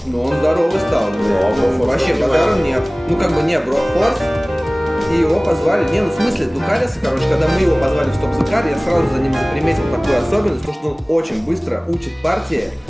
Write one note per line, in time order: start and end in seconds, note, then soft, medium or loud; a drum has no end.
0.27 0.69 G#3 medium
0.27 0.69 D#4 medium
0.27 0.70 G4 medium
0.27 0.69 C5 medium
0.27 ride soft
0.70 1.41 G1 medium
0.70 1.00 A#3 medium
0.70 1.00 D#4 medium
0.70 1.00 G4 medium
0.70 1.00 D5 medium
0.70 hi-hat pedal soft
0.70 ride medium
0.85 snare soft
0.99 1.15 G#3 medium
0.99 1.15 D#4 medium
0.99 1.15 G4 medium
0.99 1.15 C5 medium
0.99 snare soft
0.99 ride soft
1.13 1.79 G#3 soft
1.13 1.58 G#3 medium
1.13 1.80 C4 soft
1.13 1.80 D#4 soft
1.13 1.58 D#4 medium
1.13 1.80 G4 soft
1.13 1.58 G4 medium
1.13 1.58 A#4 loud
1.13 ride soft
1.41 ride soft
1.57 2.27 G1 medium
1.57 1.76 F4 medium
1.57 1.76 G#4 medium
1.57 1.76 D#5 medium
1.57 1.76 G5 medium
1.57 hi-hat pedal soft
1.57 ride medium
1.84 2.00 D#3 medium
1.84 2.00 G3 medium
1.84 2.00 C4 medium
1.84 2.00 G#4 medium
1.84 ride soft
2.00 2.15 F3 medium
2.00 2.14 B3 medium
2.00 2.14 D4 medium
2.00 2.14 G4 medium
2.00 ride medium
2.31 2.70 G3 medium
2.31 2.70 D4 medium
2.31 2.70 F4 medium
2.31 2.70 B4 medium
2.43 3.13 G1 medium
2.43 hi-hat pedal medium
2.43 ride medium
2.74 2.87 F3 medium
2.74 2.87 B3 medium
2.74 2.87 D4 medium
2.74 2.87 G4 medium
2.86 3.59 G3 medium
2.86 3.59 B3 medium
2.86 3.59 D4 medium
2.86 3.59 F4 medium
2.86 ride medium
3.13 3.28 G3 medium
3.13 3.28 B3 medium
3.13 3.28 D4 soft
3.13 3.28 F4 medium
3.29 4.00 G1 medium
3.29 3.49 F4 medium
3.29 3.49 B4 medium
3.29 3.49 D5 medium
3.29 3.49 G5 medium
3.29 hi-hat pedal soft
3.29 ride medium
3.57 ride soft
3.72 4.14 G#3 medium
3.72 4.14 D#4 medium
3.72 4.14 G4 medium
3.72 4.14 C5 medium
3.72 ride soft
4.00 4.11 F4 medium
4.00 4.11 G#4 medium
4.00 4.11 D#5 medium
4.00 4.11 G5 medium
4.15 4.86 G1 medium
4.15 4.43 A#3 medium
4.15 4.43 D#4 medium
4.15 4.43 G4 medium
4.15 4.43 D5 medium
4.15 hi-hat pedal medium
4.15 ride medium
4.43 4.60 G#3 medium
4.43 4.60 D#4 medium
4.43 4.60 G4 medium
4.43 4.60 C5 medium
4.43 ride soft
4.58 5.22 G#3 medium
4.58 5.22 D#4 medium
4.58 5.22 G4 medium
4.58 5.22 A#4 loud
4.58 ride soft
4.86 5.00 G#3 medium
4.86 5.01 C4 medium
4.86 5.01 D#4 soft
4.86 5.01 G4 medium
4.86 ride soft
5.01 5.72 G1 medium
5.01 hi-hat pedal medium
5.01 ride medium
5.23 5.31 G#4 medium
5.29 6.76 G3 medium
5.29 6.76 D4 medium
5.29 6.76 F4 medium
5.29 6.76 B4 medium
5.29 ride soft
5.44 5.70 B3 soft
5.44 5.70 D4 soft
5.44 5.71 F4 soft
5.44 5.71 G4 soft
5.44 ride medium
5.87 6.58 G1 medium
5.87 hi-hat pedal soft
5.87 ride medium
6.15 6.30 B3 medium
6.15 6.30 D4 soft
6.15 6.26 F4 medium
6.15 6.30 F4 soft
6.15 6.30 G4 medium
6.15 6.26 B4 medium
6.15 6.26 D5 medium
6.15 6.26 G5 medium
6.15 ride soft
6.31 snare soft
6.59 6.69 F4 medium
6.59 6.69 B4 medium
6.59 6.69 D5 medium
6.59 6.69 G5 medium
6.59 high tom medium
6.74 7.14 G1 medium
6.74 snare medium
6.74 hi-hat pedal soft
7.03 snare medium
7.17 8.00 C2 medium
7.17 7.44 G3 medium
7.17 7.44 C4 medium
7.17 7.44 D#4 medium
7.17 7.44 A#4 medium
7.17 kick medium
7.17 ride medium
7.45 7.61 A#3 medium
7.45 7.56 D#4 medium
7.45 7.62 D#4 medium
7.45 7.61 G4 medium
7.45 7.56 A#4 medium
7.45 7.55 C5 medium
7.45 7.62 D5 medium
7.45 7.56 G5 medium
7.60 8.05 A#3 medium
7.60 8.04 D#4 medium
7.60 8.05 G4 medium
7.60 8.05 C5 medium
7.60 hi-hat pedal soft
7.60 ride medium
7.88 kick soft
7.88 ride soft
8.03 8.86 G1 medium
8.03 8.48 G3 medium
8.03 8.47 C4 medium
8.03 8.48 D#4 medium
8.03 8.48 A#4 medium
8.03 ride soft
8.30 8.86 A#3 medium
8.30 8.87 D4 medium
8.30 8.87 D#4 soft
8.30 8.87 G4 medium
8.46 8.91 D#3 medium
8.46 8.91 A#3 medium
8.46 8.91 C4 medium
8.46 8.91 G4 medium
8.46 hi-hat pedal medium
8.46 ride medium
8.74 ride soft
8.90 9.57 F1 medium
8.90 9.18 F3 medium
8.90 9.18 C4 medium
8.90 9.18 D#4 medium
8.90 9.18 G#4 medium
8.90 ride medium
9.20 9.34 D#3 medium
9.20 9.34 G#3 medium
9.20 9.34 C4 medium
9.20 9.34 G4 medium
9.33 9.61 G#3 medium
9.33 9.61 C4 medium
9.33 9.62 D#4 medium
9.33 9.52 F4 medium
9.33 9.62 F4 medium
9.33 9.52 C5 medium
9.33 9.52 D#5 medium
9.33 9.52 G#5 medium
9.33 hi-hat pedal medium
9.33 ride medium
9.60 9.75 G#1 medium
9.60 9.76 D#3 medium
9.60 9.76 G#3 medium
9.60 9.76 C4 medium
9.60 9.76 G4 medium
9.60 ride soft
9.76 10.59 A#1 medium
9.76 9.95 F3 medium
9.76 10.42 G#3 medium
9.76 9.96 A#3 medium
9.76 10.42 C4 medium
9.76 9.95 D4 medium
9.76 10.42 D4 soft
9.76 10.43 F4 medium
9.76 9.96 G#4 medium
9.76 ride soft
9.96 10.04 E4 medium
10.04 10.48 G#3 medium
10.04 10.48 A#3 medium
10.04 10.48 D4 medium
10.04 10.15 F4 medium
10.04 10.48 F4 medium
10.04 10.15 A#4 medium
10.04 10.15 D5 medium
10.04 10.15 G#5 medium
10.04 kick medium
10.04 ride medium
10.19 hi-hat pedal medium
10.48 ride soft
10.63 ride medium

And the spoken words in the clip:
Ну, он здоровый стал. блядь. Ну, а Бро Форс Вообще, маленький. нет. Ну, как бы, не, Бро Форс. И его позвали. Не, ну, в смысле, Дукалиса, короче, когда мы его позвали в Стоп Car, я сразу за ним заприметил такую особенность, то, что он очень быстро учит партии.